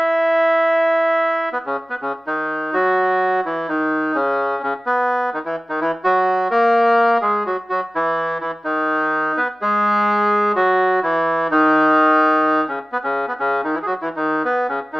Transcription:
0.00 1.49 E4 medium
0.00 1.49 E5 medium
1.53 1.58 B3 medium
1.53 1.59 B4 medium
1.66 1.76 C#3 medium
1.66 1.77 C#4 medium
1.90 1.95 B3 medium
1.90 1.95 B4 medium
2.02 2.12 C#3 medium
2.02 2.12 C#4 medium
2.26 2.70 D#3 medium
2.26 2.75 D#4 medium
2.73 3.41 F#3 medium
2.73 3.41 F#4 medium
3.45 3.67 E3 medium
3.45 3.69 E4 medium
3.69 4.12 D#3 medium
3.69 4.17 D#4 medium
4.15 4.59 C#3 medium
4.15 4.62 C#4 medium
4.63 4.73 C#3 medium
4.63 4.74 C#4 medium
4.86 5.30 B3 medium
4.86 5.30 B4 medium
5.34 5.39 D#3 medium
5.34 5.39 D#4 medium
5.45 5.56 E3 medium
5.45 5.56 E4 medium
5.69 5.80 D#3 medium
5.69 5.80 D#4 medium
5.81 5.92 E3 medium
5.81 5.91 E4 medium
6.04 6.48 F#3 medium
6.04 6.48 F#4 medium
6.51 7.18 A#3 medium
6.51 7.17 A#4 loud
7.21 7.44 G#3 medium
7.21 7.43 G#4 medium
7.46 7.57 F#3 medium
7.46 7.57 F#4 medium
7.70 7.81 F#3 medium
7.70 7.80 F#4 medium
7.95 8.38 E3 medium
7.95 8.38 E4 medium
8.41 8.52 E3 medium
8.41 8.51 E4 medium
8.64 9.32 D#3 medium
8.64 9.38 D#4 medium
9.37 9.48 B3 medium
9.37 9.47 B4 medium
9.61 10.52 G#3 medium
9.61 10.52 G#4 loud
10.56 11.00 F#3 medium
10.56 11.00 F#4 loud
11.03 11.48 E3 medium
11.03 11.47 E4 loud
11.51 12.65 D#3 medium
11.51 12.65 D#4 loud
12.68 12.79 C#3 medium
12.68 12.79 C#4 medium
12.92 12.97 B3 medium
12.92 12.98 B4 medium
13.04 13.26 C#3 medium
13.04 13.26 C#4 medium
13.28 13.33 B3 medium
13.28 13.34 B4 medium
13.39 13.62 C#3 medium
13.39 13.61 C#4 medium
13.64 13.75 D#3 medium
13.64 13.75 D#4 medium
13.75 13.79 E3 medium
13.75 13.78 E4 medium
13.82 13.86 G#4 medium
13.86 13.94 F#3 medium
13.86 13.93 F#4 medium
14.01 14.09 E3 medium
14.01 14.09 E4 medium
14.16 14.43 D#3 medium
14.16 14.42 D#4 medium
14.45 14.67 B3 medium
14.45 14.67 B4 medium
14.69 14.80 C#3 medium
14.69 14.80 C#4 medium
14.93 15.00 D#3 medium
14.93 15.00 D#4 medium

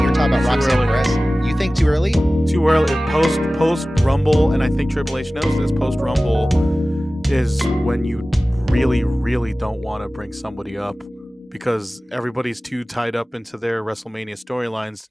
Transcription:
0.00 0.65 B1 loud
0.00 0.86 F#3 medium
0.00 0.14 A#3 medium
0.00 0.87 B3 medium
0.00 0.87 C#4 medium
0.00 0.88 D#4 medium
0.00 0.14 F#4 medium
0.00 0.88 A#4 medium
0.15 0.32 B3 medium
0.15 0.32 G#4 medium
0.32 0.50 C#4 medium
0.32 0.50 A#4 medium
0.50 0.68 D#4 medium
0.50 0.68 B4 medium
0.69 1.03 G#1 medium
0.69 0.86 B3 medium
0.69 0.86 G#4 medium
0.69 closed hi-hat medium
0.87 1.92 A#3 soft
0.87 1.92 F#4 medium
1.04 1.75 A#1 medium
1.04 1.95 F#3 medium
1.04 1.95 A#3 medium
1.04 1.96 C#4 medium
1.04 1.97 D#4 medium
1.04 cross-stick loud
1.04 closed hi-hat medium
1.09 1.97 A#4 medium
1.78 2.11 C#2 medium
1.78 kick medium
1.78 closed hi-hat medium
2.13 2.90 D#2 medium
2.13 3.04 G3 medium
2.13 3.05 A#3 medium
2.13 3.05 C#4 medium
2.13 3.05 D#4 medium
2.13 kick medium
2.13 closed hi-hat medium
2.17 3.06 A#4 medium
2.69 2.86 C#4 soft
2.69 2.86 A#4 medium
2.88 3.93 C#2 medium
2.88 3.05 A#3 medium
2.88 3.05 G4 medium
2.88 closed hi-hat medium
3.07 4.12 G3 medium
3.07 4.11 D#4 medium
3.23 3.30 E3 medium
3.23 4.14 A#3 medium
3.23 4.14 C#4 medium
3.23 4.14 D#4 medium
3.23 4.15 A#4 medium
3.23 cross-stick medium
3.23 closed hi-hat medium
3.30 4.17 G3 medium
3.97 4.30 G1 medium
3.97 kick medium
3.97 closed hi-hat medium
4.32 5.07 G#1 medium
4.32 5.22 F#3 medium
4.32 5.22 B3 medium
4.32 5.23 C#4 medium
4.32 5.24 D#4 medium
4.32 5.24 A#4 medium
4.32 kick medium
4.32 closed hi-hat medium
5.07 5.39 F#1 medium
5.07 closed hi-hat medium
5.42 6.11 G#1 medium
5.42 6.32 F#3 medium
5.42 6.32 B3 medium
5.42 6.32 C#4 medium
5.42 6.33 D#4 medium
5.42 5.80 A#4 medium
5.42 cross-stick medium
5.42 closed hi-hat medium
5.81 5.97 F#4 soft
5.81 5.97 D#5 soft
5.99 6.15 C#5 medium
6.15 6.52 C#2 medium
6.15 6.34 F#4 soft
6.15 6.34 D#5 medium
6.15 kick medium
6.15 closed hi-hat medium
6.35 6.54 A#4 soft
6.35 6.68 F#5 medium
6.51 7.20 D#2 medium
6.51 7.41 F#3 medium
6.51 7.42 A#3 medium
6.51 7.42 C#4 medium
6.51 7.42 D#4 medium
6.51 kick medium
6.51 closed hi-hat medium
6.55 7.43 A#4 medium
7.24 8.29 C#2 medium
7.24 closed hi-hat medium
7.59 8.50 F#3 medium
7.59 8.51 A#3 medium
7.59 8.51 C#4 medium
7.59 cross-stick medium
7.59 closed hi-hat soft
7.64 8.52 D#4 medium
7.64 7.69 F4 medium
7.71 8.55 F#4 medium
8.33 8.66 A#1 medium
8.33 kick medium
8.33 closed hi-hat medium
8.65 13.34 B1 medium
8.65 13.30 F#3 medium
8.65 13.33 B3 soft
8.65 kick medium
8.65 floor tom medium
8.72 13.37 C#4 soft
8.72 13.39 D#4 medium
8.78 13.43 A#4 medium

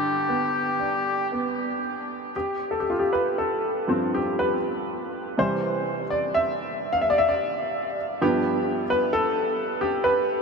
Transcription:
0.00 2.31 G2 medium
0.00 1.80 D3 soft
0.00 1.28 G4 medium
0.29 1.31 B3 soft
0.79 2.31 D4 soft
1.32 2.32 B3 soft
2.36 2.74 G4 medium
2.71 2.81 A4 medium
2.80 2.90 G4 medium
2.90 3.00 F4 medium
2.99 3.09 G4 soft
3.13 3.38 B4 medium
3.38 4.16 A4 medium
3.87 4.55 G2 soft
3.87 4.55 F3 soft
3.87 4.55 C4 soft
4.14 4.37 G4 medium
4.39 5.41 B4 medium
5.37 6.02 C3 soft
5.37 6.02 E3 soft
5.37 6.02 G3 medium
5.37 6.13 C5 medium
6.10 6.35 D5 medium
6.34 6.96 E5 medium
6.93 7.02 F5 medium
7.01 7.11 E5 medium
7.10 7.19 D5 medium
7.18 7.28 E5 medium
7.29 7.95 D5 medium
8.21 8.82 G2 medium
8.21 8.82 F3 soft
8.21 8.82 B3 medium
8.21 8.92 G4 medium
8.90 9.14 B4 medium
9.13 9.85 A4 medium
9.81 10.06 G4 medium
10.04 10.41 B4 medium

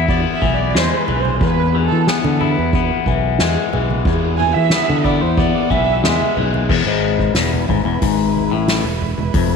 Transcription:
0.00 0.24 E2 medium
0.00 1.42 E2 medium
0.00 0.41 E3 medium
0.00 0.74 G#3 medium
0.00 2.40 E4 medium
0.09 2.08 B3 medium
0.09 0.19 D5 loud
0.09 kick loud
0.09 ride loud
0.33 0.53 E5 medium
0.42 0.73 B1 medium
0.42 1.08 E3 medium
0.42 kick medium
0.42 ride medium
0.42 high conga medium
0.55 0.76 D5 medium
0.74 0.91 E2 loud
0.74 3.40 G#3 medium
0.74 0.98 C5 loud
0.74 snare loud
0.74 ride loud
0.99 1.20 B4 medium
1.08 1.40 B1 loud
1.08 1.74 E3 medium
1.08 ride medium
1.08 low conga medium
1.20 1.42 C5 medium
1.25 high conga medium
1.41 1.88 E2 loud
1.41 4.06 E2 medium
1.41 1.82 B4 loud
1.41 kick loud
1.41 ride loud
1.75 3.07 E3 medium
1.75 ride medium
1.86 2.08 A4 medium
1.92 2.07 E3 medium
2.07 2.75 B3 medium
2.07 2.30 G#4 medium
2.07 snare loud
2.07 ride medium
2.24 2.55 D3 loud
2.24 high conga medium
2.31 2.51 A4 medium
2.40 5.04 E4 medium
2.40 ride medium
2.40 low conga medium
2.51 2.84 B4 medium
2.58 2.89 E2 medium
2.73 4.40 B3 medium
2.73 kick loud
2.73 ride medium
3.06 3.38 B1 medium
3.06 3.72 E3 medium
3.06 kick medium
3.06 ride medium
3.39 3.56 E2 loud
3.39 5.05 G#3 medium
3.39 snare loud
3.39 ride loud
3.72 4.04 B1 medium
3.72 4.38 E3 medium
3.72 ride medium
3.72 low conga medium
3.90 high conga medium
4.05 4.53 E2 loud
4.05 5.72 E2 medium
4.05 kick loud
4.05 ride loud
4.38 5.69 E3 medium
4.38 4.54 G#5 loud
4.38 ride medium
4.38 low conga medium
4.54 4.71 E3 medium
4.54 5.05 E5 loud
4.70 5.36 B3 medium
4.70 snare loud
4.70 ride loud
4.89 5.20 D3 loud
4.89 high conga medium
5.04 6.70 E4 medium
5.04 5.21 D5 medium
5.04 kick medium
5.04 ride medium
5.04 low conga medium
5.22 5.54 E2 medium
5.22 5.38 C5 medium
5.37 6.70 B3 medium
5.37 5.71 D5 medium
5.37 kick loud
5.37 ride loud
5.37 low conga medium
5.70 6.02 B1 medium
5.70 6.36 E3 medium
5.70 6.03 E5 loud
5.70 kick medium
5.70 ride medium
5.70 high conga medium
6.04 6.20 E2 loud
6.04 6.70 G#3 medium
6.04 6.35 E5 medium
6.04 snare loud
6.04 ride loud
6.04 high conga medium
6.21 high conga medium
6.37 6.68 B1 medium
6.37 6.70 E3 medium
6.37 ride medium
6.37 low conga medium
6.54 high conga medium
6.69 6.85 E1 medium
6.69 6.86 E2 loud
6.69 9.56 G#3 medium
6.69 9.56 E4 medium
6.69 9.56 B4 medium
6.69 kick loud
6.69 crash loud
6.85 7.32 G#1 medium
6.85 7.35 G#2 loud
7.19 kick medium
7.34 7.66 E1 medium
7.34 7.68 E2 loud
7.34 snare loud
7.34 open hi-hat medium
7.54 high conga medium
7.69 7.84 G#1 loud
7.69 7.85 G#2 medium
7.69 kick medium
7.69 low conga medium
7.85 8.01 E1 medium
7.85 8.01 E2 medium
8.02 8.48 G#1 medium
8.02 8.51 G#2 loud
8.02 kick loud
8.02 open hi-hat medium
8.37 high conga medium
8.51 8.82 A1 medium
8.51 8.84 A2 loud
8.68 snare loud
8.68 open hi-hat medium
8.84 9.15 E1 medium
8.84 9.11 E2 medium
9.02 low conga medium
9.18 9.33 E1 medium
9.18 9.34 E2 medium
9.18 high conga medium
9.34 9.56 F1 medium
9.34 9.56 F2 loud
9.34 kick loud
9.34 open hi-hat medium

